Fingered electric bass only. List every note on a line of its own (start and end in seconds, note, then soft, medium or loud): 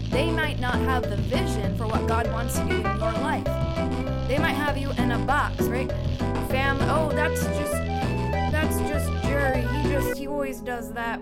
0.13 0.37 B1 medium
0.43 0.67 A1 medium
0.73 0.98 E2 medium
1.04 1.28 A1 loud
1.35 1.59 B1 medium
1.65 1.89 A1 loud
1.94 2.19 E2 loud
2.25 2.50 C2 loud
2.55 2.80 E2 medium
2.85 3.10 C2 loud
3.16 3.41 G2 loud
3.46 3.71 C2 loud
3.77 4.02 E2 medium
4.08 4.32 C2 loud
4.38 4.62 G2 loud
4.69 4.93 G1 loud
4.98 5.23 B1 medium
5.29 5.53 G1 loud
5.59 5.84 D2 medium
5.90 6.14 E1 loud
6.20 6.45 G1 medium
6.50 6.75 E1 loud
6.81 7.05 B1 loud
7.11 7.60 E2 loud
7.73 7.97 E2 medium
8.03 8.34 B1 medium
8.34 8.82 E2 loud
8.94 9.18 E2 loud
9.24 9.48 B1 loud
9.54 10.03 B1 loud